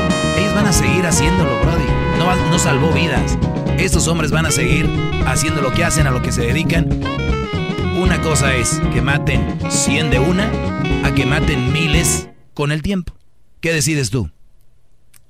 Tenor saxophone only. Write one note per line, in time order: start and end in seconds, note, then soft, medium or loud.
4.48 4.65 A#4 loud
4.63 4.75 A4 medium
4.73 4.87 G#4 medium
4.86 4.96 F#4 medium
4.97 5.10 G#4 medium
5.12 5.23 F#4 medium
5.21 6.73 D#4 loud
7.05 7.17 C#5 loud
7.18 7.29 A#4 medium
7.32 7.47 A4 medium
7.46 7.59 G#4 medium
7.58 7.74 F#4 medium
7.72 7.86 G#4 medium
7.84 8.10 F#4 medium
8.09 9.07 D#4 loud
9.64 10.00 C#4 medium
9.98 10.14 A#3 medium
10.15 10.34 C#4 medium
10.33 10.53 D#4 medium
10.52 10.70 C#4 medium
10.69 10.83 D#4 medium
10.84 10.99 F#4 medium
11.04 11.18 D#4 medium
11.20 11.39 F#4 loud
11.37 11.56 G#4 medium
11.54 11.69 F#4 loud
11.70 11.88 G#4 medium
11.86 12.19 F#4 loud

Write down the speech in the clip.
Ellos van a seguir haciéndolo, Brody. No, no salvó vidas. Estos hombres van a seguir haciendo lo que hacen, a lo que se dedican una cosa es que maten 100 de una a que maten miles con el tiempo. ¿Qué decides tú?